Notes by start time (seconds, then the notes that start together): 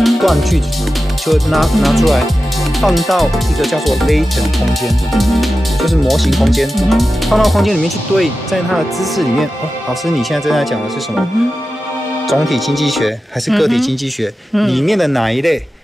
Already playing: C4 D#4 F#4 A#4 D5 F#5
0.06 snare, closed hi-hat, tambourine
0.20 C4 D#4 F#4 A#4, tambourine
0.28 D2, open hi-hat, tambourine
0.42 C2, finger snap, tambourine
0.50 G1 G4 A5, kick, closed hi-hat, tambourine
0.64 tambourine
0.72 C5 F5, open hi-hat, tambourine
0.87 finger snap, closed hi-hat, tambourine, high conga
0.95 snare, closed hi-hat, tambourine
1.09 finger snap, tambourine
1.18 open hi-hat, tambourine
1.32 kick, closed hi-hat, tambourine
1.40 G2, closed hi-hat, tambourine
1.54 D1 A#3 F4 G4 A4, closed hi-hat, tambourine
1.62 G1, kick, open hi-hat, tambourine
1.77 tambourine
1.85 snare, closed hi-hat, tambourine
1.99 tambourine
2.07 D2, open hi-hat, tambourine
2.21 A#3 F4 G4 A4, tambourine
2.29 G1, kick, closed hi-hat, tambourine
2.43 tambourine
2.52 open hi-hat, tambourine
2.65 finger snap, closed hi-hat, tambourine, high conga
2.74 snare, closed hi-hat, tambourine
2.89 finger snap, tambourine
2.97 open hi-hat, tambourine
3.11 closed hi-hat, tambourine
3.19 D1, closed hi-hat, tambourine
3.33 A#3 F4 G4 A4, closed hi-hat, tambourine
3.41 D2, kick, open hi-hat, tambourine
3.56 closed hi-hat, tambourine
3.64 snare, closed hi-hat, tambourine
3.77 tambourine
3.86 C2 A#4, open hi-hat, tambourine
3.96 D#5
4.00 A#1 C4 D#4 G4 A#4, finger snap, tambourine
4.09 C2, kick, closed hi-hat, tambourine
4.23 tambourine
4.31 open hi-hat, tambourine
4.41 G5, finger snap, closed hi-hat, tambourine, high conga
4.53 snare, closed hi-hat, tambourine
4.68 finger snap, tambourine
4.76 open hi-hat, tambourine
4.90 kick, closed hi-hat, tambourine
4.98 G1, closed hi-hat, tambourine
5.12 G1 C4 D#4 G4 A#4, closed hi-hat, tambourine
5.20 C2, kick, open hi-hat, tambourine
5.35 tambourine
5.43 snare, closed hi-hat, tambourine
5.57 tambourine
5.65 G1, open hi-hat, tambourine
5.79 C4 D#4 G4 A#4, tambourine
5.88 D2, kick, closed hi-hat, tambourine
6.02 tambourine
6.10 open hi-hat, tambourine
6.19 D5
6.24 finger snap, closed hi-hat, tambourine, high conga
6.32 snare, closed hi-hat, tambourine
6.47 F#5, finger snap, kick, tambourine
6.55 open hi-hat, tambourine
6.69 closed hi-hat, tambourine
6.77 A1, closed hi-hat, tambourine
6.92 C4 D#4 F#4 A#4, closed hi-hat, tambourine
7.00 D1, kick, open hi-hat, tambourine
7.14 closed hi-hat, tambourine
7.22 snare, closed hi-hat, tambourine
7.36 tambourine
7.44 F#2, open hi-hat, tambourine
7.59 C4 D#4 F#4 A#4, finger snap, tambourine
7.67 G4 D6, downlifter
7.89 C5
8.25 F5
8.71 A#3 F4 G4 A4
9.38 A#3 F4 G4 A4
10.50 A#3 F4 G4 A4
11.03 C4
11.12 D#5
11.17 C4 D#4 G4 A#4
11.29 A#4
11.55 G5
12.29 C4 D#4 G4 A#4
12.96 C4 D#4 G4 A#4
13.04 A4